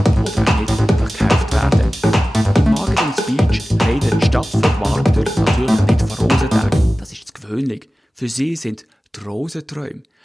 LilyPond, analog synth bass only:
\new Staff \with { instrumentName = "Analog synth bass" } { \clef bass \time 4/4 \tempo 4 = 144 r16 a,,16 r16 a,,16 r8 a,,16 a,,16 r16 a,,16 r16 a,,16 r8 cis,16 cis,16 | r16 a,,16 r16 a,,16 r8 a,16 g,,16 r16 a,16 r16 a,,16 r4 | r16 a,,16 r16 a,,16 r8 a,,16 a,,16 r16 a,,16 r16 a,,16 r8 cis,16 cis,16 | r16 a,,16 r16 a,,16 r8 a,16 g,,16 r16 a,,16 r16 a,,16 r8 a,16 g,,16 |
a,,8 r2. r8 | }